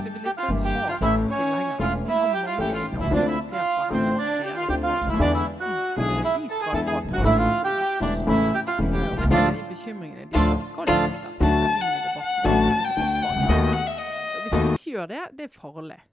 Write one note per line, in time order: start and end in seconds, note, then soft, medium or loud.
0.25 0.31 G4 medium
0.25 0.31 G5 medium
0.37 0.50 F4 medium
0.37 0.49 F5 medium
0.49 0.71 G1 medium
0.49 0.72 G1 soft
0.49 0.72 G2 soft
0.49 0.71 E3 soft
0.49 0.72 G3 soft
0.49 0.72 A#3 soft
0.49 0.72 E4 soft
0.49 0.72 G4 soft
0.63 0.87 G4 medium
0.63 0.88 G4 medium
0.63 0.90 G5 medium
0.89 0.95 F4 medium
0.89 0.97 F4 medium
0.89 0.96 F5 medium
1.01 1.23 A1 medium
1.01 1.23 A2 medium
1.01 1.23 E3 medium
1.01 1.23 A3 medium
1.01 1.24 A3 medium
1.01 1.23 C#4 medium
1.01 1.24 C#4 medium
1.01 1.13 E4 medium
1.01 1.24 E4 medium
1.01 1.15 E4 medium
1.01 1.23 A4 medium
1.01 1.15 E5 medium
1.29 1.77 C#4 medium
1.29 1.78 C#4 medium
1.29 1.78 C#5 medium
1.79 2.01 E1 soft
1.79 2.01 E1 medium
1.79 2.01 E2 soft
1.79 2.01 E3 soft
1.79 2.01 A3 soft
1.79 2.02 A3 soft
1.79 2.01 C#4 soft
1.79 2.02 C#4 soft
1.79 2.02 E4 medium
1.79 1.92 F4 medium
1.79 1.94 F4 medium
1.79 2.02 A4 soft
1.79 1.94 F5 medium
2.07 2.31 E4 medium
2.07 2.32 E4 medium
2.07 2.34 E5 medium
2.32 2.44 G4 medium
2.32 2.46 G4 medium
2.32 2.46 G5 medium
2.47 2.59 F4 medium
2.47 2.60 F5 medium
2.58 2.81 A1 soft
2.58 2.81 A2 medium
2.58 2.81 E3 soft
2.58 2.81 A3 soft
2.58 2.82 A3 soft
2.58 2.81 C#4 soft
2.58 2.82 C#4 soft
2.58 2.82 E4 soft
2.58 2.72 G4 medium
2.58 2.81 A4 soft
2.58 2.72 G5 medium
2.74 2.85 F4 medium
2.74 2.86 F4 medium
2.74 2.86 F5 medium
2.92 2.99 B1 soft
2.99 3.04 C2 medium
2.99 3.05 C2 medium
2.99 3.11 E4 medium
2.99 3.12 E4 soft
2.99 3.12 E5 medium
3.05 3.12 C#2 medium
3.11 3.34 D2 medium
3.11 3.34 D3 medium
3.11 3.34 A3 medium
3.11 3.34 C4 medium
3.11 3.34 D4 medium
3.11 3.25 D4 medium
3.11 3.34 F4 medium
3.11 3.35 F4 medium
3.11 3.27 D5 medium
3.16 3.26 D4 medium
3.27 3.38 E4 medium
3.27 3.39 E4 medium
3.27 3.39 E5 medium
3.52 3.88 F4 medium
3.52 3.89 F4 medium
3.52 3.88 F5 medium
3.90 4.12 A1 medium
3.90 4.12 A2 soft
3.90 4.12 D3 soft
3.90 4.12 A3 soft
3.90 4.12 C4 soft
3.90 4.15 C4 medium
3.90 4.16 C4 soft
3.90 4.13 D4 soft
3.90 4.12 F4 soft
3.90 4.13 F4 medium
3.90 4.18 C5 medium
4.18 4.41 D4 medium
4.18 4.42 D4 medium
4.18 4.44 D5 medium
4.44 4.55 G4 medium
4.44 4.56 G4 medium
4.44 4.57 G5 medium
4.57 4.68 F4 medium
4.57 4.68 F5 medium
4.68 4.90 D2 soft
4.68 4.90 D2 medium
4.68 4.90 D3 soft
4.68 4.90 A3 soft
4.68 4.90 C4 soft
4.68 4.90 D4 soft
4.68 4.90 F4 soft
4.68 4.75 G4 medium
4.68 4.75 G5 medium
4.83 5.06 F4 medium
4.83 5.09 F5 medium
5.01 5.07 C#2 soft
5.07 5.13 D2 medium
5.07 5.20 E4 medium
5.07 5.21 E5 medium
5.14 5.19 D#2 medium
5.14 5.20 D#2 medium
5.19 5.41 E2 medium
5.19 5.41 D3 medium
5.19 5.41 E3 medium
5.19 5.41 G#3 medium
5.19 5.41 B3 medium
5.19 5.42 D4 medium
5.19 5.33 D4 medium
5.19 5.41 E4 medium
5.19 5.42 E4 medium
5.19 5.32 D5 medium
5.34 5.46 E4 medium
5.34 5.46 E5 medium
5.59 5.95 F#4 medium
5.59 5.95 F#5 medium
5.97 6.18 B1 medium
5.97 6.19 B1 medium
5.97 6.19 B2 soft
5.97 6.18 D3 soft
5.97 6.18 G#3 soft
5.97 6.19 G#3 soft
5.97 6.19 B3 soft
5.97 6.19 D4 soft
5.97 6.19 E4 soft
5.97 6.19 E4 medium
5.97 6.22 G#4 medium
5.97 6.22 G#5 medium
6.24 6.35 E4 medium
6.24 6.36 E4 medium
6.24 6.36 E5 medium
6.50 6.61 A4 medium
6.50 6.61 A5 medium
6.62 6.73 G#4 medium
6.62 6.73 G#5 medium
6.73 6.95 E2 medium
6.73 6.95 E2 soft
6.73 6.95 D3 soft
6.73 6.95 E3 medium
6.73 6.95 G#3 soft
6.73 6.95 B3 soft
6.73 6.95 D4 soft
6.73 6.95 E4 soft
6.73 6.95 E4 medium
6.73 6.80 A4 medium
6.73 6.80 A5 medium
6.87 6.98 G#4 medium
6.87 6.99 G#4 medium
6.87 6.99 G#5 medium
7.05 7.10 F#1 soft
7.05 7.12 F#1 soft
7.11 7.17 G1 medium
7.11 7.18 G1 medium
7.11 7.25 F#4 medium
7.11 7.24 F#4 medium
7.11 7.24 F#5 medium
7.18 7.23 G#1 medium
7.18 7.25 G#1 medium
7.24 7.46 A1 medium
7.24 7.46 A2 medium
7.24 7.46 D3 medium
7.24 7.46 E3 medium
7.24 7.46 A3 medium
7.24 7.46 D4 medium
7.24 7.46 E4 medium
7.24 7.37 E4 medium
7.24 7.46 E4 medium
7.24 7.37 E4 medium
7.24 7.37 E5 medium
7.38 7.62 F4 medium
7.38 7.62 F5 medium
7.64 7.99 G4 medium
7.64 7.99 G5 medium
8.00 8.23 E1 medium
8.00 8.23 E2 soft
8.00 8.22 D3 soft
8.00 8.23 E3 soft
8.00 8.23 A3 soft
8.00 8.23 A3 medium
8.00 8.23 D4 soft
8.00 8.13 D4 medium
8.00 8.14 D4 medium
8.00 8.23 E4 soft
8.00 8.23 E4 medium
8.00 8.14 D5 medium
8.27 8.49 A1 medium
8.27 8.49 A2 medium
8.27 8.49 C#3 medium
8.27 8.49 E3 medium
8.27 8.49 A3 medium
8.27 8.49 C#4 medium
8.27 8.49 E4 medium
8.27 8.52 E4 medium
8.27 8.55 E5 medium
8.54 8.60 G4 medium
8.54 8.60 G5 medium
8.67 8.78 F4 medium
8.67 8.79 F4 medium
8.67 8.79 F5 medium
8.78 9.01 E1 medium
8.78 9.00 E2 soft
8.78 9.00 C#3 soft
8.78 9.00 E3 soft
8.78 9.01 A3 soft
8.78 9.01 C#4 soft
8.78 9.01 E4 soft
8.93 9.16 G4 medium
8.93 9.17 G4 medium
8.93 9.17 G5 medium
9.11 9.17 B1 soft
9.17 9.24 C2 medium
9.17 9.23 C2 medium
9.17 9.24 F4 medium
9.17 9.26 F4 medium
9.17 9.26 F5 medium
9.24 9.30 C#2 medium
9.24 9.31 C#2 medium
9.31 9.50 D2 medium
9.31 9.47 A2 medium
9.31 9.47 D3 medium
9.31 9.47 F3 medium
9.31 9.47 A3 medium
9.31 9.47 D4 medium
9.31 9.47 F4 medium
9.31 9.49 F4 medium
9.31 9.49 A4 medium
9.31 9.49 D5 medium
10.33 10.54 D2 medium
10.33 10.52 A2 medium
10.33 10.51 D3 medium
10.33 10.51 F3 medium
10.33 10.51 A3 medium
10.33 10.51 D4 medium
10.33 10.51 F4 medium
10.33 10.52 F4 medium
10.33 10.52 A4 medium
10.33 10.52 D5 medium
10.87 11.08 D2 medium
10.87 11.05 A2 medium
10.87 11.05 D3 medium
10.87 11.05 F3 medium
10.87 11.04 A3 medium
10.87 11.04 D4 medium
10.87 11.04 F4 medium
10.87 11.05 F4 medium
10.87 11.05 A4 medium
10.87 11.05 D5 medium
11.40 11.63 D2 medium
11.40 11.63 D3 medium
11.40 11.63 F#3 medium
11.40 11.62 A3 medium
11.40 11.63 A3 medium
11.40 11.63 D4 medium
11.40 11.63 F#4 medium
11.40 11.82 A5 medium
11.81 12.20 F#5 medium
12.21 12.46 F#5 medium
12.44 12.67 A1 medium
12.44 12.67 A2 medium
12.44 12.67 D3 medium
12.44 12.67 F#3 medium
12.44 12.67 A3 medium
12.44 12.67 D4 medium
12.44 12.67 F#4 medium
12.44 12.86 A5 medium
12.84 13.24 G5 medium
12.96 13.19 D2 soft
12.96 13.19 D2 medium
12.96 13.19 D3 medium
12.96 13.18 A3 soft
12.96 13.19 D4 soft
12.96 13.19 F#4 medium
13.23 13.51 F#5 medium
13.29 13.35 C2 soft
13.29 13.36 C2 soft
13.36 13.42 C#2 medium
13.36 13.43 C#2 medium
13.42 13.48 D2 medium
13.42 13.50 D2 medium
13.49 13.71 D#2 medium
13.49 13.71 D#3 medium
13.49 13.71 A3 medium
13.49 13.71 B3 medium
13.49 13.71 D#4 medium
13.49 13.72 F#4 medium
13.49 13.71 A4 medium
13.49 13.75 D#5 medium
13.73 13.88 F#5 medium
13.87 14.00 E5 medium
13.98 14.76 D#5 medium
14.52 14.73 D#2 medium
14.52 14.74 D#2 medium
14.52 14.74 D#3 medium
14.52 14.74 A3 medium
14.52 14.73 B3 medium
14.52 14.74 B3 medium
14.52 14.73 D#4 medium
14.52 14.74 F#4 medium
14.52 14.74 A4 medium